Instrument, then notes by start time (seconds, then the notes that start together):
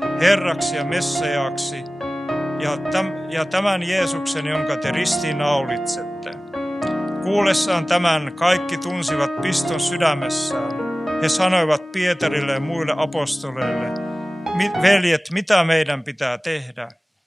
grand piano
0.02 C#3 F3 C#4 D#4 D#5
0.59 F4 F5
0.88 C#3 F3 C#4
1.15 F4 F5
2.01 C#4 C#5
2.29 C#3 F3 C#4 D#4 D#5
2.85 D#4 D#5
3.98 C#4 C#5
4.55 D#4 D#5
4.84 D#3 F#3 A#3
5.12 F4 F5
5.68 F4 F5
6.54 C#4 C#5
6.82 D#3 F#3 A#3 D#4 D#5
7.38 D#4 D#5
8.52 C#4 C#5
9.08 D#4 D#5
9.37 C#3 F3 C#4
9.65 F4 F5
10.22 D#4 D#5
10.51 C#4 C#5
10.79 A#3 A#4
11.07 D#4 D#5
12.21 C#3 G#3 D#4
13.61 D#3 F#3 A#3 D#4 D#5
14.46 G#4 G#5
14.74 D#3 F#3 A#3 F#4 F#5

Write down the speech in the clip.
Herraksi ja Messajaksi, ja tämän Jeesuksen, jonka te ristiin naulitsette. Kuullessaan tämän kaikki tunsivat piston sydämessään. He sanoivat Pietarille ja muille apostoleille, veljet, mitä meidän pitää tehdä?